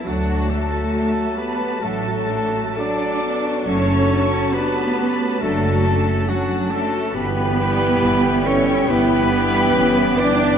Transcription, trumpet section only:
\new Staff \with { instrumentName = "Trumpet section" } { \time 4/4 \key d \major \tempo 4 = 68 fis'8 a'4 b'8 a'4 d''4 | cis''4 b'4 a'4 fis'8 a'8 | b'4. cis''8 b'4. d''8 | }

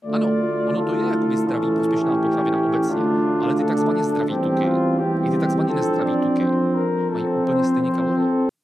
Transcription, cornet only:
\new Staff \with { instrumentName = "Cornet" } { \time 4/4 \key d \minor \tempo 4 = 85 d''4 a'4 a'8. g'4~ g'16 | f'4 a'4 g'8 f'8 g'4 | a'8 d''8 c''8 bes'8 a'8 c''8 c''8 a'8 | }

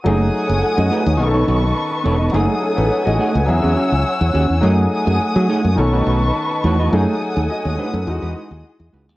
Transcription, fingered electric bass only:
\new Staff \with { instrumentName = "Fingered electric bass" } { \clef bass \time 4/4 \key fis \dorian \tempo 4 = 105 fis,,8 r16 fis,,16 r16 fis,16 r16 dis,16 b,,8 b,,8 r8 e,,8 | fis,,16 r8 a,,16 r16 a,,16 r16 cis,16 e,16 e,16 r16 cis,16 r16 e,16 dis,16 e,16 | fis,8 r16 fis,16 r16 fis16 r16 fis,16 b,,8 b,,8 r8 e,8 | fis,16 r8 dis,16 r16 dis,16 r16 fis,16 e,16 e,16 r16 dis,16 r16 e,16 cis,16 dis,16 | }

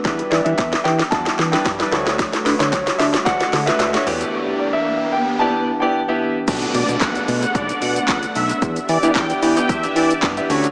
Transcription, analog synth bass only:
\new Staff \with { instrumentName = "Analog synth bass" } { \clef bass \time 4/4 \key e \dorian \tempo 4 = 112 e,8 e16 e16 e,8 e8 e,8 e8 g,8 d,8~ | d,8 d16 d16 d,8 d8 d,8 d8 d,8 e,8 | r1 | b,,8 b,16 b,16 b,,8 b,8 b,,8 b,8 cis,8 b,,8 |
e,8 e16 e16 e,8 e8 e,8 e8 g,8 d,8 | }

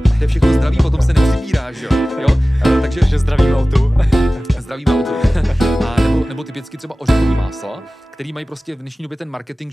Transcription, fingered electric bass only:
\new Staff \with { instrumentName = "Fingered electric bass" } { \clef bass \time 4/4 \key a \minor \tempo 4 = 81 a,,8 b,,8 c,16 b,,16 a,,16 r4 r16 c,4 | f,,8 gis,,8 a,,16 gis,,16 f,,16 r4 r16 e,,4 | a,,16 r4 r16 a,,8 r2 | }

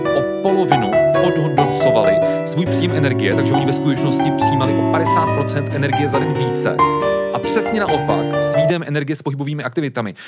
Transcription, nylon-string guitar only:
\new Staff \with { instrumentName = "Nylon-string guitar" } { \time 4/4 \key d \major \tempo 4 = 138 << { <e' fis' b'>4 <e' fis' b'>4. <e' fis' b'>4 <d' g' b'>8~ | <d' g' b'>4 <d' g' b'>4 <g cis' fis'>8 <g cis' fis'>4 <fis cis' e'>8~ | <fis cis' e'>4 <fis cis' e'>4. <fis cis' e'>4 <g c' ees'>8~ | <g c' ees'>4 <g c' ees'>4 <c' fis' ais'>8 <c' fis' ais'>4 <d' eis' ais'>8~ |
<d' eis' ais'>4 <d' f' bes'>4 <d' f' bes'>8 <d' f' bes'>4. | } \\ { g2 d2 | e2 a,2 | d2 a,2 | a,2 d2 |
g2 d2 | } >> }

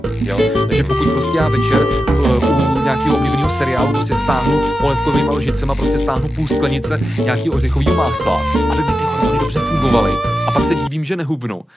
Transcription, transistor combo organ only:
\new Staff \with { instrumentName = "Transistor combo organ" } { \time 4/4 \key a \phrygian \tempo 4 = 176 r1 | r2. a'4 | \key d \minor a'4 g'4 f'4. a'8 | bes'2.~ bes'8 r8 |
r1 | r2. cis''4 | c''4 bes'4 a'4. c''8 | d''2. bes'4 | }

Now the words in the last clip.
Jo? Hmm. Takže pokud prostě já večer uh, u nějakého oblíbeného seriálu prostě stáhnu polevkovými lžicema, prostě stáhnu půl sklenice nějakého ořechového másla, aby mi ty hormony dobře fungovaly. A pak se divím, že nehubnu.